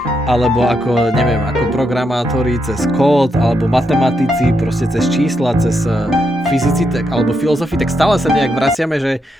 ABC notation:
X:1
M:4/4
L:1/8
Q:"Swing" 1/4=110
K:Dm
V:1 name="Grand piano"
b a g f e B z2 | z6 g f | z6 g f | z6 g f |]
V:2 name="Grand piano"
D,,2 [G,B,F] z [D,,D,]2 [G,B,F] z | D,,2 [F,CD] z A,,,2 [F,CD] z | A,,,2 [F,CD] z A,,,2 [F,CD] z | [B,,,D,]2 [A,B,D] z F,,,2 [A,B,D] z |]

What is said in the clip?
alebo ako, neviem, ako programátori cez kód, alebo matematici, proste cez čísla, cez uh, fyzici, tak, alebo filozofi, tak stále sa nejak vraciame, že